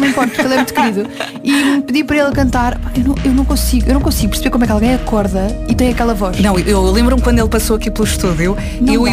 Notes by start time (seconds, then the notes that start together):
Already playing: A#3 C#4 D#5, riser
0.13 shaker
0.42 closed hi-hat, shaker
0.55 shaker
2.11 high tom
2.24 mid tom
2.32 D#1 A#3 D#4 D#5, kick, sub drop, high conga
2.53 snare, closed hi-hat
2.95 kick, closed hi-hat, high conga
3.16 A#1, snare
3.30 closed hi-hat
3.38 closed hi-hat
3.50 high conga, shaker
3.79 closed hi-hat, low conga, shaker
3.93 shaker
4.01 D#1, kick, high conga
4.14 shaker
4.22 closed hi-hat
4.64 kick, closed hi-hat, high conga
4.77 low conga, shaker
4.86 snare
4.99 closed hi-hat
5.06 closed hi-hat, low conga, shaker
5.19 kick, high conga
5.28 F#1
5.49 closed hi-hat, shaker
5.70 D#1, kick, high conga
5.91 snare, closed hi-hat
6.33 kick, closed hi-hat, high conga
6.55 A#1, snare
6.68 closed hi-hat
6.76 closed hi-hat
6.89 high conga, shaker
7.18 closed hi-hat, low conga, shaker
7.31 shaker
7.39 D#1, kick, high conga
7.52 shaker
7.60 closed hi-hat
8.02 kick, closed hi-hat, high conga
8.14 low conga, shaker
8.24 D1, snare
8.37 closed hi-hat
8.45 closed hi-hat, low conga, shaker
8.52 C#1
8.58 kick, high conga
8.66 D#1
8.87 closed hi-hat, shaker
9.08 D#1 F#4, kick, high conga